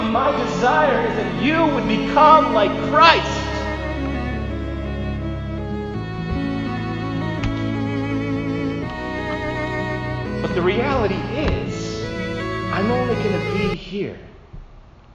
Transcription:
0.00 0.14 G#2 soft
0.00 0.13 G#3 soft
0.00 0.14 C#4 soft
0.00 0.14 E4 soft
0.00 0.11 E5 medium
0.11 3.05 F#1 medium
0.11 1.54 F#2 medium
0.11 5.89 E3 medium
0.11 2.99 A3 medium
0.11 0.87 A4 medium
0.11 5.89 C#5 medium
0.36 0.75 C#3 soft
0.49 0.87 C#4 medium
0.61 1.00 A3 soft
0.85 1.61 B3 medium
0.85 1.24 E4 medium
0.85 1.24 G#4 medium
1.09 1.48 A3 medium
1.22 1.60 F#4 medium
1.34 1.73 C#3 medium
1.58 2.99 F#2 medium
1.58 3.03 C#4 loud
1.58 2.33 A4 medium
1.83 2.21 A3 medium
2.06 2.45 C#3 soft
2.31 2.69 E4 medium
2.31 2.67 B4 medium
2.55 2.93 A3 soft
2.68 3.06 A4 medium
2.79 3.03 C#3 soft
3.03 5.94 C#2 medium
3.03 4.44 C#2 medium
3.03 5.93 G#3 medium
3.03 3.98 D#4 medium
3.03 3.40 G#4 medium
3.28 3.66 G#2 soft
3.41 3.78 G#4 medium
3.53 3.91 G#3 soft
3.76 4.15 E4 soft
3.76 4.51 F#4 medium
3.96 4.16 C#4 medium
4.01 4.39 G#3 medium
4.14 4.34 B3 medium
4.26 4.64 G#2 soft
4.33 4.52 A3 medium
4.49 5.90 C#2 medium
4.49 5.58 G#3 medium
4.49 4.86 E4 medium
4.74 5.12 G#3 medium
4.85 5.20 F#4 medium
4.98 5.36 G#2 soft
5.21 5.59 E4 medium
5.21 5.60 E4 medium
5.46 5.84 G#3 soft
5.58 5.95 G#4 medium
5.70 5.94 G#2 soft
5.93 8.82 A1 medium
5.93 7.34 A1 medium
5.93 8.81 A3 medium
5.93 8.77 E4 medium
5.93 7.40 F#4 medium
5.93 11.67 B4 medium
6.18 6.56 E2 soft
6.31 6.68 C#4 medium
6.43 6.80 A3 soft
6.66 7.04 B3 medium
6.66 7.04 E4 medium
6.91 7.29 A3 soft
7.02 7.22 C#4 medium
7.15 7.52 E2 medium
7.21 7.39 D#4 medium
7.37 8.78 A1 medium
7.37 8.83 C#4 loud
7.37 7.76 E4 medium
7.62 8.00 A3 medium
7.74 8.11 G#4 medium
7.87 8.25 E2 medium
8.10 8.48 E4 medium
8.10 8.45 A4 medium
8.34 8.72 A3 soft
8.46 8.84 A4 medium
8.58 8.82 E2 soft
8.81 11.69 B1 medium
8.81 10.21 B1 medium
8.81 11.67 G#3 medium
8.81 10.25 D#4 loud
8.81 11.67 F#4 medium
8.81 9.19 F#4 medium
9.05 9.44 F#2 soft
9.18 9.56 G#4 medium
9.30 9.68 F#3 soft
9.53 10.26 F#4 medium
9.53 9.91 G#4 medium
9.77 10.15 F#3 soft
10.01 10.39 F#2 soft
10.25 11.63 B1 medium
10.25 11.30 G#3 medium
10.25 10.62 B4 medium
10.48 10.87 F#3 medium
10.61 11.67 G#4 medium
10.73 11.11 F#2 soft
10.96 11.34 G#4 medium
11.20 11.58 F#3 soft
11.44 11.67 F#2 medium
11.67 13.74 A1 medium
11.67 13.07 A1 medium
11.67 13.74 F#3 medium
11.67 12.96 E4 medium
11.67 13.74 F#4 medium
11.67 12.04 A4 medium
11.67 13.74 C#5 medium
11.91 12.29 E2 medium
12.03 12.41 B4 medium
12.15 12.53 F#3 soft
12.40 12.78 F#4 medium
12.40 13.13 C#5 medium
12.63 13.01 F#3 medium
12.88 13.26 E2 medium
12.95 13.11 F#4 medium
13.11 13.74 A1 medium
13.11 13.74 G#4 loud
13.11 13.48 B4 medium
13.36 13.74 F#3 medium
13.46 13.74 A4 medium
13.59 13.74 E2 medium

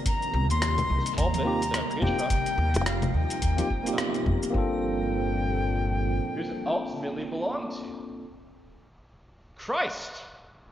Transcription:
0.00 4.50 C3 medium
0.00 4.51 A#3 medium
0.00 4.56 A#4 medium
0.00 4.55 A#5 medium
0.06 0.15 D#2 medium
0.06 2.00 D#3 medium
0.06 4.50 G3 medium
0.06 2.00 D#4 loud
0.06 0.48 A#5 loud
0.06 kick loud
0.06 closed hi-hat medium
0.06 shaker medium
0.22 shaker soft
0.34 0.50 C2 loud
0.34 high conga medium
0.50 0.82 D#2 loud
0.50 1.14 C6 loud
0.50 closed hi-hat soft
0.50 shaker medium
0.62 cross-stick loud
0.62 closed hi-hat medium
0.62 shaker medium
0.78 closed hi-hat soft
0.78 low conga medium
0.78 shaker soft
0.90 1.00 C2 medium
1.06 closed hi-hat soft
1.06 shaker medium
1.18 1.80 D#2 medium
1.18 2.04 A#5 loud
1.18 kick loud
1.18 closed hi-hat medium
1.18 shaker medium
1.34 closed hi-hat soft
1.34 low conga medium
1.34 shaker soft
1.44 1.60 A#3 loud
1.44 1.60 C4 medium
1.44 1.61 D#4 medium
1.44 1.61 F4 medium
1.44 1.61 G4 loud
1.62 closed hi-hat soft
1.62 shaker medium
1.74 cross-stick medium
1.74 closed hi-hat medium
1.74 high conga medium
1.74 shaker medium
1.91 shaker soft
2.01 2.12 F2 medium
2.01 4.52 F3 medium
2.01 2.16 A#3 medium
2.01 2.17 C4 medium
2.01 2.17 D#4 medium
2.01 4.52 D#4 medium
2.01 2.17 F4 medium
2.01 2.18 G4 loud
2.01 2.86 G5 loud
2.01 kick medium
2.01 high conga medium
2.01 low conga medium
2.19 shaker medium
2.30 2.40 F1 loud
2.30 kick loud
2.30 closed hi-hat medium
2.30 shaker medium
2.46 closed hi-hat soft
2.46 shaker soft
2.58 2.76 D#2 loud
2.58 high conga medium
2.74 3.07 F1 loud
2.74 closed hi-hat soft
2.74 shaker medium
2.86 3.16 F5 medium
2.86 cross-stick loud
2.86 closed hi-hat medium
2.86 shaker medium
3.02 closed hi-hat soft
3.02 low conga medium
3.02 shaker soft
3.14 3.24 D#2 medium
3.14 4.27 G5 loud
3.30 closed hi-hat soft
3.30 shaker medium
3.42 3.61 D#2 loud
3.42 kick loud
3.42 closed hi-hat medium
3.42 shaker medium
3.57 3.67 A#3 medium
3.57 3.67 C4 medium
3.57 3.67 D#4 medium
3.57 3.67 F4 medium
3.57 3.68 G4 loud
3.57 closed hi-hat soft
3.57 low conga medium
3.57 shaker soft
3.70 3.80 F1 medium
3.70 kick medium
3.84 4.49 A#3 medium
3.84 4.51 C4 medium
3.84 4.53 D#4 medium
3.84 4.53 F4 medium
3.84 closed hi-hat soft
3.84 shaker medium
3.89 4.54 G4 loud
3.98 cross-stick loud
3.98 closed hi-hat medium
3.98 high conga medium
3.98 shaker medium
4.14 closed hi-hat soft
4.14 shaker soft
4.26 4.36 F2 loud
4.26 kick loud
4.26 high conga medium
4.26 low conga medium
4.43 shaker medium
4.50 6.18 G1 medium
4.50 7.54 A#2 medium
4.50 7.54 F3 medium
4.50 7.54 G3 medium
4.50 8.23 A#3 medium
4.50 8.23 C4 medium
4.50 7.54 C4 loud
4.50 8.24 D4 medium
4.50 7.54 A4 medium
4.50 kick loud
4.55 8.25 F4 medium
4.55 8.26 A4 loud
4.55 7.55 G5 loud

